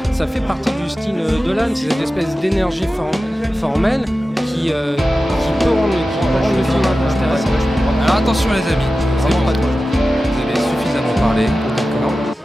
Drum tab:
HH |x-x-x-x-x-x-x-x-|x-x-x-x-x-x-x-x-|x-x-x-x-x-x-x-x-|x-x-x-x-x-x-x-x-|
SD |----o-------o--o|----o-------o---|----o-------o--o|----o-------oo-o|
BD |o-o-----o-------|o-o---o-o-------|o-o-----o-------|o-o---o-o-------|

HH |x-x-x-x-x-x-x-x-|
SD |----o-------o--o|
BD |o-o-----o-------|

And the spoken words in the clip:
ça fait partie du style euh, Dolan, c'est cette espèce d'énergie for- formelle qui, euh, qui peut rendre, qui Non, peut là, rendre je le suis- film non, là, je peux pas- intéressant. là, Alors attention les amis, Je peux vraiment bon. pas te rejoindre. Vous avez suffisamment parlé. D'accord.